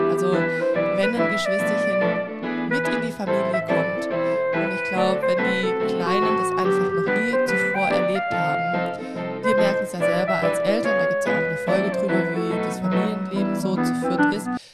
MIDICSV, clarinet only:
0, 0, Header, 1, 2, 480
1, 0, Start_track
1, 0, Key_signature, 1, "minor"
1, 0, Tempo, 419874
1, 1803, Time_signature, 4, 2, 24, 8
1, 16660, End_track
2, 0, Start_track
2, 0, Title_t, "Clarinet"
2, 0, Program_c, 0, 71
2, 0, Note_on_c, 0, 67, 74
2, 171, Note_off_c, 0, 67, 0
2, 202, Note_on_c, 0, 67, 68
2, 399, Note_on_c, 0, 71, 79
2, 416, Note_off_c, 0, 67, 0
2, 697, Note_on_c, 0, 72, 78
2, 714, Note_off_c, 0, 71, 0
2, 856, Note_off_c, 0, 72, 0
2, 863, Note_on_c, 0, 74, 79
2, 1129, Note_off_c, 0, 74, 0
2, 1177, Note_on_c, 0, 71, 78
2, 1251, Note_off_c, 0, 71, 0
2, 1364, Note_on_c, 0, 76, 83
2, 1669, Note_on_c, 0, 74, 87
2, 1687, Note_off_c, 0, 76, 0
2, 2606, Note_off_c, 0, 74, 0
2, 3094, Note_on_c, 0, 71, 72
2, 3526, Note_off_c, 0, 71, 0
2, 3744, Note_on_c, 0, 72, 75
2, 4011, Note_off_c, 0, 72, 0
2, 4043, Note_on_c, 0, 76, 72
2, 4121, Note_off_c, 0, 76, 0
2, 4223, Note_on_c, 0, 74, 80
2, 4701, Note_on_c, 0, 72, 82
2, 4719, Note_off_c, 0, 74, 0
2, 5186, Note_on_c, 0, 71, 76
2, 5204, Note_off_c, 0, 72, 0
2, 5658, Note_off_c, 0, 71, 0
2, 5684, Note_on_c, 0, 74, 80
2, 5943, Note_off_c, 0, 74, 0
2, 5972, Note_on_c, 0, 72, 72
2, 6150, Note_on_c, 0, 71, 73
2, 6167, Note_off_c, 0, 72, 0
2, 6430, Note_off_c, 0, 71, 0
2, 6437, Note_on_c, 0, 69, 87
2, 6930, Note_on_c, 0, 66, 79
2, 6947, Note_off_c, 0, 69, 0
2, 7582, Note_off_c, 0, 66, 0
2, 7602, Note_on_c, 0, 67, 76
2, 7862, Note_off_c, 0, 67, 0
2, 7893, Note_on_c, 0, 67, 73
2, 8051, Note_off_c, 0, 67, 0
2, 8086, Note_on_c, 0, 71, 76
2, 8345, Note_off_c, 0, 71, 0
2, 8378, Note_on_c, 0, 72, 81
2, 8534, Note_off_c, 0, 72, 0
2, 8547, Note_on_c, 0, 71, 86
2, 8862, Note_on_c, 0, 79, 83
2, 8879, Note_off_c, 0, 71, 0
2, 9028, Note_off_c, 0, 79, 0
2, 9043, Note_on_c, 0, 74, 84
2, 9326, Note_on_c, 0, 77, 82
2, 9343, Note_off_c, 0, 74, 0
2, 10276, Note_off_c, 0, 77, 0
2, 10796, Note_on_c, 0, 72, 85
2, 11219, Note_off_c, 0, 72, 0
2, 11449, Note_on_c, 0, 74, 87
2, 11706, Note_off_c, 0, 74, 0
2, 11747, Note_on_c, 0, 76, 82
2, 11899, Note_off_c, 0, 76, 0
2, 11922, Note_on_c, 0, 74, 80
2, 12353, Note_off_c, 0, 74, 0
2, 12401, Note_on_c, 0, 73, 83
2, 12832, Note_off_c, 0, 73, 0
2, 12879, Note_on_c, 0, 71, 74
2, 13310, Note_off_c, 0, 71, 0
2, 13349, Note_on_c, 0, 74, 77
2, 13640, Note_on_c, 0, 72, 70
2, 13657, Note_off_c, 0, 74, 0
2, 13815, Note_off_c, 0, 72, 0
2, 13822, Note_on_c, 0, 71, 73
2, 14089, Note_off_c, 0, 71, 0
2, 14126, Note_on_c, 0, 69, 69
2, 14560, Note_off_c, 0, 69, 0
2, 14625, Note_on_c, 0, 54, 72
2, 15272, Note_on_c, 0, 55, 76
2, 15289, Note_off_c, 0, 54, 0
2, 15552, Note_off_c, 0, 55, 0
2, 15565, Note_on_c, 0, 55, 67
2, 15723, Note_off_c, 0, 55, 0
2, 15742, Note_on_c, 0, 59, 80
2, 16006, Note_off_c, 0, 59, 0
2, 16044, Note_on_c, 0, 60, 85
2, 16201, Note_off_c, 0, 60, 0
2, 16217, Note_on_c, 0, 62, 88
2, 16345, Note_off_c, 0, 62, 0
2, 16510, Note_on_c, 0, 59, 78
2, 16660, Note_off_c, 0, 59, 0
2, 16660, End_track
0, 0, End_of_file